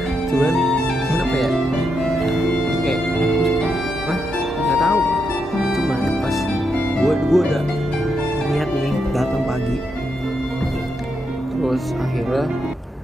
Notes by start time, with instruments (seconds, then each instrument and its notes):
Already playing: grand piano F2, cello A4
0.06 grand piano C4, violin G5
0.30 grand piano C3, violin A5
0.54 grand piano F4, violin A#5
0.77 grand piano C3, violin A5
0.90 violin G5
1.01 grand piano C4, violin A5
1.25 grand piano C3, cello G4, violin F5
1.49 grand piano F4, violin E5
1.72 grand piano A1, cello F4, violin D5
1.96 grand piano C4, violin E5
2.20 grand piano A2, cello A4, violin F5
2.44 grand piano F4
2.67 grand piano A1, cello F4
2.91 grand piano C4
3.14 grand piano A2, cello A4
3.38 grand piano F4, violin F5
3.61 grand piano A#1, cello G4, violin G5
3.85 grand piano D4
4.09 grand piano F2, cello A#4
4.33 grand piano F4, violin A5
4.58 grand piano A#1, violin A#5
4.82 grand piano D4
5.05 grand piano F2, cello G4
5.29 grand piano F4, violin A5
5.53 grand piano C2, violin G5
5.77 grand piano C4
6.01 grand piano G2, cello E4, violin G5
6.25 grand piano E4, violin A5
6.48 grand piano G2, cello E4, violin G5
6.72 grand piano C4, violin F5
6.96 grand piano G2, cello G4, violin E5
7.20 grand piano E4
7.44 grand piano D2, cello F4, violin D5
7.68 grand piano A3, violin F5
7.92 grand piano A2, violin G5
8.17 grand piano D4, violin A5
8.41 grand piano A#1, cello G4, violin G5
8.54 violin F5
8.66 grand piano D4 F4, violin D5
8.91 grand piano C2, cello G4, violin C5
9.04 violin C5
9.16 grand piano C4 A#4, violin E5
9.43 grand piano F2, cello A4, violin E5
9.69 grand piano F3
9.95 grand piano C3, cello F4, violin F5
10.22 grand piano C4, cello A4
10.48 grand piano C3, cello A#4
10.74 grand piano F3, cello C5
11.00 grand piano C3, cello A#4
11.14 cello A4
11.26 grand piano C4, cello A#4
11.51 grand piano F2, cello C4
11.65 grand piano F3
11.76 grand piano C3, cello D#4
11.89 grand piano F4
12.01 grand piano F2, cello F4
12.14 grand piano F3
12.25 grand piano C3, cello G4
12.38 grand piano F4
12.49 grand piano F2, cello F4, violin G#4
12.62 grand piano F3, cello D#4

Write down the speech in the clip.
cuman cuman apa ya? Kayak Hah? nggak tahu. Cuman pas gue gue udah niat nih datang pagi. Terus akhirnya